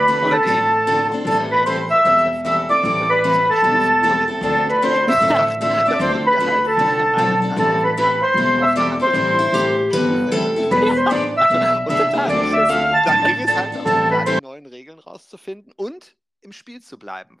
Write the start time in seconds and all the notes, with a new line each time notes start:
Already playing: D2 B4
0.08 D3 F3 C4 D4 A4
0.32 A4
0.46 A1 D3 F3 C4 D4 A4
0.87 D3 F3 C4 D4 A4
1.12 C4 D4 A4
1.25 A1 E3 G3 C4 E4 A4
1.52 B4
1.66 E3 G3 C4 E4 A4 C5
1.91 E5
2.05 E1 E3 G3 C4 E4 A4
2.45 E3 G3 C4 E4 A4 E5
2.69 C4 E4 A4 D5
2.83 A1 E3 G3 C4 E4 A4
3.10 B4
3.24 E3 G3 C4 E4 A4
3.50 A4
3.62 E1 E3 G3 C4 E4 A4
4.03 E3 G3 C4 E4 A4
4.28 C4 E4 A4
4.41 D2 D3 F3 C4 D4 A4
4.69 B4
4.82 D3 F3 C4 D4 A4 C5
5.09 E5
5.21 A1 D3 F3 C4 D4 A4
5.61 D3 F3 C4 D4 A4 E5
5.86 C4 D4 A4 D5
5.99 D2 D3 F3 C4 D4 A4 C5
6.27 B4
6.39 D2 D3 F3 C4 D4 A4
6.67 A4
6.77 C2 D3 F3 C4 D4 A4
7.17 B1 D3 F3 C4 D4 A4
7.42 C4 D4 A4
7.56 A1 E3 G3 C4 E4 A4
7.84 B4
7.97 E3 G3 C4 E4 A4 B4
8.23 C5
8.34 E1 E3 G3 C4 E4 A4
8.62 E5
8.76 E3 G3 C4 E4 A4 D5
9.00 C4 E4 A4 C5
9.13 A1 E3 G3 C4 E4 A4
9.39 E4
9.52 A1 E3 G3 C4 E4 G4 A4
9.93 G1 E3 G3 C4 E4 A4 B4
10.32 F1 E3 G3 C4 E4 A4
10.56 C4 E4 A4
10.71 E1 E3 B3 D4 G#4 B4
10.96 C5
11.10 A1 E3 B3 D4 G#4 D5
11.37 E5
11.50 B1 E3 B3 D4 G#4
11.89 C2 E3 B3 D4 G#4 E5
12.13 B3 D4 G#4
12.28 D2 D3 F3 C4 D4 A4 D5
12.53 E5
12.69 D3 F3 C4 D4 A4 F5
12.93 A5
13.07 A1 D3 F3 C4 D4 A4
13.47 D3 F3 C4 D4 A4 A5
13.72 C4 D4 A4
13.85 A1 E3 G3 C4 E4 A4
14.11 B4
14.26 E3 G3 C4 E4 A4 C5